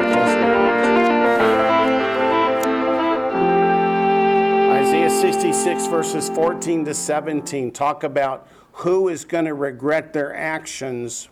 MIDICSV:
0, 0, Header, 1, 6, 480
1, 0, Start_track
1, 0, Key_signature, -1, "major"
1, 0, Tempo, 550459
1, 1210, Time_signature, 3, 2, 24, 8
1, 1211, Tempo, 626305
1, 2171, Tempo, 689655
1, 6529, End_track
2, 0, Start_track
2, 0, Title_t, "Vibraphone"
2, 0, Program_c, 0, 11
2, 23, Note_on_c, 0, 74, 72
2, 88, Note_off_c, 0, 74, 0
2, 138, Note_on_c, 0, 77, 71
2, 203, Note_off_c, 0, 77, 0
2, 249, Note_on_c, 0, 67, 105
2, 317, Note_off_c, 0, 67, 0
2, 363, Note_on_c, 0, 77, 84
2, 432, Note_off_c, 0, 77, 0
2, 483, Note_on_c, 0, 77, 84
2, 552, Note_off_c, 0, 77, 0
2, 602, Note_on_c, 0, 74, 76
2, 672, Note_off_c, 0, 74, 0
2, 714, Note_on_c, 0, 67, 117
2, 787, Note_off_c, 0, 67, 0
2, 837, Note_on_c, 0, 77, 82
2, 911, Note_off_c, 0, 77, 0
2, 959, Note_on_c, 0, 74, 81
2, 1034, Note_off_c, 0, 74, 0
2, 1085, Note_on_c, 0, 77, 74
2, 1161, Note_off_c, 0, 77, 0
2, 1212, Note_on_c, 0, 69, 107
2, 1280, Note_off_c, 0, 69, 0
2, 1442, Note_on_c, 0, 76, 70
2, 1511, Note_off_c, 0, 76, 0
2, 1562, Note_on_c, 0, 81, 72
2, 1632, Note_off_c, 0, 81, 0
2, 1679, Note_on_c, 0, 69, 103
2, 1750, Note_off_c, 0, 69, 0
2, 1800, Note_on_c, 0, 81, 75
2, 1872, Note_off_c, 0, 81, 0
2, 1922, Note_on_c, 0, 81, 63
2, 1996, Note_off_c, 0, 81, 0
2, 2046, Note_on_c, 0, 76, 68
2, 2122, Note_off_c, 0, 76, 0
2, 2172, Note_on_c, 0, 69, 103
2, 2242, Note_off_c, 0, 69, 0
2, 2292, Note_on_c, 0, 81, 71
2, 2363, Note_off_c, 0, 81, 0
2, 2414, Note_on_c, 0, 76, 61
2, 2486, Note_off_c, 0, 76, 0
2, 2532, Note_on_c, 0, 81, 53
2, 2604, Note_off_c, 0, 81, 0
2, 6529, End_track
3, 0, Start_track
3, 0, Title_t, "Analog synth pad"
3, 0, Program_c, 1, 89
3, 0, Note_on_c, 1, 62, 78
3, 0, Note_on_c, 1, 65, 82
3, 0, Note_on_c, 1, 70, 76
3, 1213, Note_off_c, 1, 65, 0
3, 1214, Note_off_c, 1, 70, 0
3, 1214, Note_on_c, 1, 60, 86
3, 1215, Note_off_c, 1, 62, 0
3, 1217, Note_on_c, 1, 64, 84
3, 1218, Note_on_c, 1, 69, 80
3, 2643, Note_off_c, 1, 60, 0
3, 2643, Note_off_c, 1, 69, 0
3, 2645, Note_on_c, 1, 67, 79
3, 2651, Note_on_c, 1, 60, 82
3, 2652, Note_on_c, 1, 69, 77
3, 2654, Note_off_c, 1, 64, 0
3, 4825, Note_off_c, 1, 67, 0
3, 4832, Note_off_c, 1, 60, 0
3, 4832, Note_off_c, 1, 69, 0
3, 6529, End_track
4, 0, Start_track
4, 0, Title_t, "Grand piano"
4, 0, Program_c, 2, 0
4, 0, Control_c, 2, 64, 127
4, 0, Note_on_c, 2, 43, 86
4, 0, Note_on_c, 2, 65, 75
4, 96, Note_on_c, 2, 70, 80
4, 181, Note_off_c, 2, 65, 0
4, 252, Note_on_c, 2, 69, 68
4, 338, Note_off_c, 2, 70, 0
4, 402, Note_off_c, 2, 69, 0
4, 407, Note_on_c, 2, 70, 83
4, 565, Note_on_c, 2, 65, 80
4, 655, Note_off_c, 2, 70, 0
4, 732, Note_on_c, 2, 58, 78
4, 817, Note_off_c, 2, 65, 0
4, 889, Note_on_c, 2, 65, 67
4, 985, Note_off_c, 2, 58, 0
4, 1052, Note_on_c, 2, 70, 76
4, 1149, Note_off_c, 2, 65, 0
4, 1184, Note_off_c, 2, 43, 0
4, 1215, Note_off_c, 2, 70, 0
4, 1218, Note_on_c, 2, 45, 90
4, 1225, Control_c, 2, 64, 0
4, 1365, Note_on_c, 2, 64, 83
4, 1376, Control_c, 2, 64, 127
4, 1519, Note_on_c, 2, 69, 74
4, 1613, Note_off_c, 2, 64, 0
4, 1681, Note_on_c, 2, 67, 66
4, 1773, Note_off_c, 2, 69, 0
4, 1835, Note_on_c, 2, 69, 74
4, 1840, Note_off_c, 2, 67, 0
4, 2005, Note_on_c, 2, 64, 69
4, 2102, Note_off_c, 2, 69, 0
4, 2176, Note_on_c, 2, 60, 58
4, 2266, Note_off_c, 2, 64, 0
4, 2332, Note_on_c, 2, 64, 55
4, 2428, Note_off_c, 2, 60, 0
4, 2495, Note_on_c, 2, 69, 56
4, 2589, Note_off_c, 2, 64, 0
4, 2626, Note_off_c, 2, 45, 0
4, 2653, Note_off_c, 2, 69, 0
4, 2659, Note_on_c, 2, 41, 58
4, 2666, Control_c, 2, 64, 0
4, 2708, Note_on_c, 2, 53, 63
4, 2756, Note_on_c, 2, 60, 65
4, 2807, Note_on_c, 2, 67, 62
4, 2821, Control_c, 2, 64, 127
4, 2853, Note_on_c, 2, 69, 63
4, 2903, Note_on_c, 2, 79, 61
4, 4839, Note_off_c, 2, 41, 0
4, 4888, Note_off_c, 2, 53, 0
4, 4937, Note_off_c, 2, 60, 0
4, 4987, Note_off_c, 2, 67, 0
4, 5033, Note_off_c, 2, 69, 0
4, 5084, Note_off_c, 2, 79, 0
4, 5547, Control_c, 2, 64, 0
4, 6529, End_track
5, 0, Start_track
5, 0, Title_t, "Violin"
5, 0, Program_c, 3, 40
5, 4, Note_on_c, 3, 62, 86
5, 115, Note_on_c, 3, 65, 78
5, 128, Note_off_c, 3, 62, 0
5, 240, Note_on_c, 3, 62, 86
5, 253, Note_off_c, 3, 65, 0
5, 367, Note_on_c, 3, 58, 81
5, 380, Note_off_c, 3, 62, 0
5, 470, Note_on_c, 3, 55, 90
5, 483, Note_off_c, 3, 58, 0
5, 593, Note_on_c, 3, 58, 83
5, 606, Note_off_c, 3, 55, 0
5, 729, Note_on_c, 3, 62, 93
5, 742, Note_off_c, 3, 58, 0
5, 833, Note_on_c, 3, 65, 84
5, 846, Note_off_c, 3, 62, 0
5, 961, Note_on_c, 3, 62, 85
5, 974, Note_off_c, 3, 65, 0
5, 1085, Note_on_c, 3, 58, 90
5, 1098, Note_off_c, 3, 62, 0
5, 1207, Note_off_c, 3, 58, 0
5, 1212, Note_on_c, 3, 57, 92
5, 1320, Note_on_c, 3, 60, 80
5, 1332, Note_off_c, 3, 57, 0
5, 1435, Note_on_c, 3, 64, 83
5, 1446, Note_off_c, 3, 60, 0
5, 1559, Note_on_c, 3, 60, 71
5, 1570, Note_off_c, 3, 64, 0
5, 1672, Note_on_c, 3, 57, 79
5, 1683, Note_off_c, 3, 60, 0
5, 1800, Note_on_c, 3, 60, 72
5, 1812, Note_off_c, 3, 57, 0
5, 1917, Note_on_c, 3, 64, 79
5, 1929, Note_off_c, 3, 60, 0
5, 2041, Note_on_c, 3, 60, 70
5, 2052, Note_off_c, 3, 64, 0
5, 2167, Note_on_c, 3, 57, 72
5, 2177, Note_off_c, 3, 60, 0
5, 2292, Note_on_c, 3, 60, 73
5, 2302, Note_off_c, 3, 57, 0
5, 2411, Note_on_c, 3, 64, 65
5, 2422, Note_off_c, 3, 60, 0
5, 2530, Note_on_c, 3, 60, 63
5, 2541, Note_off_c, 3, 64, 0
5, 2648, Note_off_c, 3, 60, 0
5, 2652, Note_on_c, 3, 67, 78
5, 4832, Note_off_c, 3, 67, 0
5, 6529, End_track
6, 0, Start_track
6, 0, Title_t, "Cello"
6, 0, Program_c, 4, 42
6, 0, Note_on_c, 4, 58, 88
6, 1176, Note_off_c, 4, 58, 0
6, 1206, Note_on_c, 4, 60, 101
6, 2445, Note_off_c, 4, 60, 0
6, 2646, Note_on_c, 4, 57, 77
6, 4827, Note_off_c, 4, 57, 0
6, 6529, End_track
0, 0, End_of_file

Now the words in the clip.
It does not. Isaiah 66, verses 14 to 17, talk about who is going to regret their actions